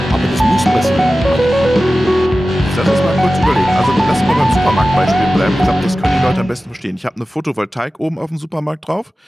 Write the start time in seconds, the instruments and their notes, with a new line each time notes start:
0.08 picked electric bass F#1, distorted electric guitar B2 F#3, kick, open hi-hat
0.12 distorted electric guitar B3
0.38 picked electric bass F#1, electric slide guitar A5, kick, open hi-hat
0.65 picked electric bass F#1, electric slide guitar F#5, snare, open hi-hat
0.84 electric slide guitar C#5
0.94 picked electric bass D#2, open hi-hat
0.99 electric slide guitar F#5
1.09 electric slide guitar E5
1.20 picked electric bass E1, distorted electric guitar E2 B2 E3, kick, open hi-hat
1.25 electric slide guitar C#5
1.38 electric slide guitar B4
1.49 picked electric bass E1, electric slide guitar C#5, open hi-hat
1.62 electric slide guitar B4, snare
1.76 picked electric bass E1, snare, open hi-hat
1.81 electric slide guitar F#4
2.04 picked electric bass E1, electric slide guitar F#4, snare, open hi-hat
2.30 picked electric bass F#1, distorted electric guitar F#2 C#3, kick, open hi-hat
2.34 distorted electric guitar F#3
2.59 picked electric bass F#1, kick, open hi-hat
2.86 picked electric bass F#1, electric slide guitar C#5, snare, open hi-hat
3.14 picked electric bass F#1, open hi-hat
3.18 electric slide guitar F#5
3.42 picked electric bass F#1, distorted electric guitar B2 F#3 B3, electric slide guitar B5, kick, open hi-hat
3.56 electric slide guitar A5
3.68 picked electric bass F#1, electric slide guitar F#5, open hi-hat
3.83 electric slide guitar B5, snare
3.97 picked electric bass F#1, electric slide guitar A5, snare, open hi-hat
4.13 electric slide guitar F#5
4.25 picked electric bass F#1, electric slide guitar B5, open hi-hat
4.40 electric slide guitar A5
4.51 picked electric bass F#1, distorted electric guitar F#2 C#3, kick, open hi-hat
4.55 distorted electric guitar F#3, electric slide guitar F#5
4.68 electric slide guitar B5
4.77 picked electric bass F#1, electric slide guitar A5, kick, open hi-hat
4.94 electric slide guitar F#5
5.06 picked electric bass F#1, electric slide guitar F#5, snare
5.33 picked electric bass B1, snare
5.48 snare
5.60 picked electric bass F#1, distorted electric guitar F#2 C#3 F#3, electric slide guitar F#5, kick, snare
6.04 picked electric bass F#1, distorted electric guitar F#2 C#3 F#3, electric slide guitar F#5, kick, crash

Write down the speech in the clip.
Aber das muss passieren, meiner Meinung nach. Jetzt lass uns mal kurz überlegen. Also lass uns mal beim Supermarktbeispiel bleiben. Ich glaube, das können die Leute am besten verstehen. Ich habe eine Photovoltaik oben auf dem Supermarkt drauf.